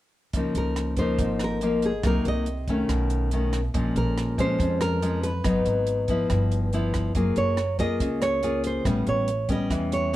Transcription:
0.33 C#2 C#3 F3 A#3 D#4, kick, closed hi-hat
0.55 C#2 A#4, closed hi-hat
0.76 cross-stick, closed hi-hat
0.97 F3 A#3 D#4 C5, kick, closed hi-hat
1.18 G#1 G#2, kick, closed hi-hat
1.39 cross-stick, closed hi-hat
1.44 A#4
1.61 F3 A#3 D#4, closed hi-hat
1.82 G#4, closed hi-hat
2.03 C2 C3 F#3 A#3 D#4 A#4, kick, cross-stick, closed hi-hat
2.25 C2 D#5, closed hi-hat
2.46 closed hi-hat
2.68 D#3 A3 C#4, kick, closed hi-hat
2.89 B1 B2, kick, cross-stick, closed hi-hat
3.10 closed hi-hat
3.31 D#3 A3 C#4, closed hi-hat
3.53 cross-stick, closed hi-hat
3.74 A#1 A#2 F3 G#3 C#4, kick, closed hi-hat
3.96 A#1 A#4, closed hi-hat
4.18 cross-stick, closed hi-hat
4.38 F3 G#3 C#4 C5, kick, closed hi-hat
4.59 F2, kick, closed hi-hat
4.81 A#4, cross-stick, closed hi-hat
5.02 F3 G#3 C#4, closed hi-hat
5.23 B4, closed hi-hat
5.44 G#1 G#2 F#3 B3 D#4, kick, cross-stick, closed hi-hat
5.66 G#1, closed hi-hat
5.87 closed hi-hat
6.08 F3 B3 E4, kick, closed hi-hat
6.30 G1 G2, kick, cross-stick, closed hi-hat
6.52 closed hi-hat
6.73 F3 B3 E4, closed hi-hat
6.94 kick, cross-stick, closed hi-hat
7.15 F#1 F#3 A#3 F4 G#4, kick, closed hi-hat
7.36 F#1 C#5, closed hi-hat
7.57 cross-stick, closed hi-hat
7.79 A#3 F4 G#4 D#5, kick, closed hi-hat
8.00 C#2 C#3, kick, closed hi-hat
8.22 C#5, cross-stick, closed hi-hat
8.43 A#3 F4 G#4, closed hi-hat
8.64 C5, closed hi-hat
8.85 A1 A2 G3 B3 C#4, kick, cross-stick, closed hi-hat
9.07 A1 C#5, closed hi-hat
9.28 closed hi-hat
9.49 G3 B3 C#4 D#5, kick, closed hi-hat
9.70 E2 E3, kick, cross-stick, closed hi-hat
9.92 C#5, closed hi-hat

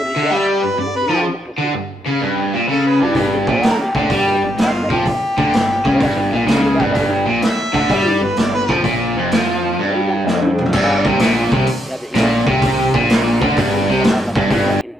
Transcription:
Already playing: E5
0.16 D3
0.31 G3
0.48 D5
0.63 G2 B4
0.78 G2 D5
0.96 B4
1.09 F3
1.58 D3
1.74 G2
2.06 C#3
2.21 G2
2.54 A#2
2.69 C#3 A4
2.87 B4
3.01 G2 D5
3.15 G1 G2, kick, open hi-hat
3.46 A#1 A#2, kick
3.62 A#4, muted fingered electric bass stroke, muted overdriven electric guitar stroke, snare, open hi-hat
3.80 G4
3.95 D2 D3, kick
4.10 G2 G3 G4, kick, open hi-hat
4.43 G1 G2
4.58 G1 G2 F4, snare, open hi-hat
4.90 F2 F3 G4, kick
5.06 kick, open hi-hat
5.37 D2 D3, kick
5.52 G1 G2, snare, open hi-hat
5.85 C#2 C#3, kick
6.00 G1 G2, kick, open hi-hat
6.32 A#1 A#2
6.47 C#2 C#3, snare, open hi-hat
6.79 G1 G2, kick
6.94 G1 G2, kick, open hi-hat
7.26 A#1 A#2
7.41 E5, muted fingered electric bass stroke, muted overdriven electric guitar stroke, snare, open hi-hat
7.73 D2 D3, kick
7.89 G2 G3, kick, open hi-hat
8.08 D5
8.21 G1 G2 B4
8.36 G1 G2 D5, snare, open hi-hat
8.54 B4
8.69 F2 F3, kick
8.84 A#1 A#2, kick, open hi-hat
9.15 F1 F2
9.32 F2 F3, snare, open hi-hat
9.79 G2
10.27 F2, snare
10.42 high tom
10.58 mid tom
10.66 floor tom
10.73 G1 G2, kick, crash
11.05 C2 C3, kick
11.19 A#1 A#2, snare, open hi-hat
11.51 C2 C3, kick
11.67 muted overdriven electric guitar stroke, muted fingered electric bass stroke, open hi-hat
12.15 A#1 A#2, snare, open hi-hat
12.47 C2 C3, kick
12.62 kick, open hi-hat
12.94 A#1 A#2, kick
13.09 snare, open hi-hat
13.41 D2 D3, kick
13.56 G1 G2, kick, open hi-hat
13.88 C2 C3
14.03 G1 G2, snare, open hi-hat
14.35 G1 G2, kick
14.50 G1 G2, kick, open hi-hat

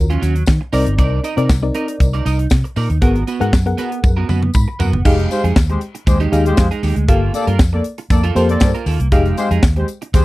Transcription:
Already playing: D#2
0.10 F#3 C#4 F4, closed hi-hat
0.22 D#2 F#3 C#4 F#4, closed hi-hat, tambourine
0.35 muted clean electric guitar stroke, closed hi-hat
0.46 D#3, kick, snare, tambourine
0.61 muted clean electric guitar stroke
0.73 C2 C4 D#4 A#4 D5, open hi-hat, tambourine
0.86 G1, muted clean electric guitar stroke, closed hi-hat
0.98 C2 D#4 A#4 D5, kick, closed hi-hat, tambourine
1.24 D#4 A#4 D#5, closed hi-hat, tambourine
1.37 C3 C4 D#4 A#4 D5, closed hi-hat
1.49 C2, kick, snare, tambourine
1.62 C4 D#4 A#4 D5, muted clean electric guitar stroke
1.75 D#4 A#4 D#5, closed hi-hat
1.88 muted clean electric guitar stroke, closed hi-hat
2.00 C2, muted clean electric guitar stroke, kick, closed hi-hat, tambourine
2.13 D#4 A#4 D5, closed hi-hat
2.25 C2 D#4 A#4 D#5, closed hi-hat, tambourine
2.39 muted clean electric guitar stroke, closed hi-hat
2.50 C3, kick, snare, tambourine
2.64 muted clean electric guitar stroke, closed hi-hat
2.76 A#2 D#4 A#4 D5, open hi-hat, tambourine
2.90 D#2, muted clean electric guitar stroke, closed hi-hat
3.01 G#1 B3 F#4 G#4 A#4 F#5, kick, closed hi-hat
3.16 closed hi-hat
3.27 B3 F#4 B4, closed hi-hat, tambourine
3.40 G#2 B3 F#4 G#4 A#4 F#5, closed hi-hat
3.53 F#2, muted clean electric guitar stroke, kick, snare, tambourine
3.66 B3 G#4 A#4 F#5, muted clean electric guitar stroke, closed hi-hat
3.78 B3 F#4 B4, closed hi-hat, tambourine
3.91 muted clean electric guitar stroke, closed hi-hat
4.03 F#2, muted clean electric guitar stroke, kick, high tom, tambourine
4.17 B3 F#4 A#4
4.29 F#2 B3 F#4 B4, mid tom, tambourine
4.42 muted clean electric guitar stroke, mid tom
4.54 G#2 B5, kick, mid tom, tambourine
4.68 muted clean electric guitar stroke
4.79 F#2 B3 F#4 A#4 F#5, floor tom, tambourine
4.93 F#1, muted clean electric guitar stroke, floor tom
5.05 F1 G#3 D#4 G4 G#4 F5, kick, crash, tambourine
5.19 closed hi-hat
5.30 G#3 G4 C5, muted clean electric guitar stroke, closed hi-hat, tambourine
5.44 F2 G#3 D#4 G#4, closed hi-hat
5.56 D#2, kick, snare, tambourine
5.69 G#3 G4 C5, muted clean electric guitar stroke, closed hi-hat
5.81 closed hi-hat
5.95 muted clean electric guitar stroke, closed hi-hat
6.07 D#2 G#3 G4 C5, muted clean electric guitar stroke, kick, closed hi-hat, tambourine
6.20 G#3 D#4 G4, closed hi-hat
6.32 D#2 G#3 D#4 G4 G#4 F5, closed hi-hat, tambourine
6.46 G#3 G4 C5, muted clean electric guitar stroke, closed hi-hat
6.57 F2, muted clean electric guitar stroke, kick, snare, tambourine
6.71 G#3 D#4 G#4, closed hi-hat
6.83 D#2 G#3 D#4 G4, open hi-hat, tambourine
6.96 D2, muted clean electric guitar stroke, closed hi-hat
7.08 G1 A#3 F4 G4 A4 F5, kick, closed hi-hat
7.34 A#3 A4 D5, muted clean electric guitar stroke, closed hi-hat, tambourine
7.47 G2 A#3 F4 A#4, closed hi-hat
7.59 F2, muted clean electric guitar stroke, kick, snare, tambourine
7.73 A#3 A4 D5, muted clean electric guitar stroke
7.84 closed hi-hat
7.98 muted clean electric guitar stroke, closed hi-hat
8.10 F2 A#3 A4 D5, muted clean electric guitar stroke, kick, closed hi-hat, tambourine
8.24 A#3 F4 A4, closed hi-hat
8.35 F2 A#3 F4 G4 A4 C5, closed hi-hat, tambourine
8.49 A#3 A4 D5, muted clean electric guitar stroke, closed hi-hat
8.60 G2, muted clean electric guitar stroke, kick, snare, tambourine
8.75 A#3 F4 A#4, closed hi-hat
8.86 D#2 A#3 F4 A4, open hi-hat, tambourine
9.00 C2, muted clean electric guitar stroke, closed hi-hat
9.12 F1 G#3 D#4 G4 G#4 F5, kick, closed hi-hat, tambourine
9.26 closed hi-hat
9.37 G#3 G4 C5, muted clean electric guitar stroke, closed hi-hat, tambourine
9.51 F2 G#3 D#4 G#4, closed hi-hat
9.63 D#2, muted clean electric guitar stroke, kick, snare, tambourine
9.76 G#3 G4 C5, muted clean electric guitar stroke, closed hi-hat
9.88 closed hi-hat, tambourine
10.02 muted clean electric guitar stroke, closed hi-hat
10.14 D#2 G#3 G4 C5, muted clean electric guitar stroke, kick, closed hi-hat, tambourine

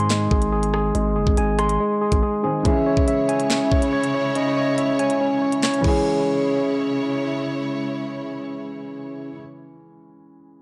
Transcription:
Already playing: G#2 D#3 G#3 C4 G#4 G#5 C6
0.10 G#3, snare, clap, closed hi-hat
0.31 G#1 G#4, kick
0.42 closed hi-hat
0.52 G#4
0.63 closed hi-hat
0.74 G#4, cross-stick
0.95 G#1 G#3, closed hi-hat
1.16 F#1 G#4
1.27 G#1, kick
1.37 G#1 G#5, closed hi-hat
1.59 C6, cross-stick, closed hi-hat
1.69 closed hi-hat
1.80 G#3
2.01 G#4
2.12 G#1, kick, closed hi-hat
2.23 G#4
2.43 D#3 G#3 C4 G#4
2.63 C#3 E3 G#3 C#4 E4 G#4 C#5 E5, kick, closed hi-hat
2.86 C#5
2.97 kick
3.08 E5, closed hi-hat
3.29 G#5, closed hi-hat
3.40 closed hi-hat
3.50 C#4, snare, clap, closed hi-hat
3.72 C#5, kick
3.82 closed hi-hat
3.93 C#5
4.03 closed hi-hat
4.14 C#5
4.35 C#4 D#5, closed hi-hat
4.57 C#5
4.78 E5, closed hi-hat
4.99 C#5 G#5, closed hi-hat
5.10 closed hi-hat
5.21 C#4
5.42 C#5
5.52 closed hi-hat
5.63 C#5, snare, clap
5.74 closed hi-hat
5.78 E3 C#4
5.83 C#3 G#3 C#4 E4 C#5, kick, crash
5.88 G#4

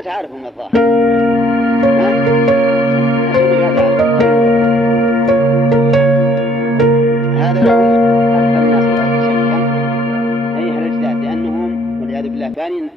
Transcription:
0.73 C#3 A#3 C#4 F4 A#4 F5
1.83 C#5
2.26 A#4
2.48 C#5
3.34 C5
3.77 C#5
3.99 D#5
4.19 C#3 A#3 A#4 C#5 F5
5.28 C#5
5.71 A#4
5.93 C#5
6.79 A#4
7.62 C#3 A#3 F4 A#4
7.67 C#5 F5

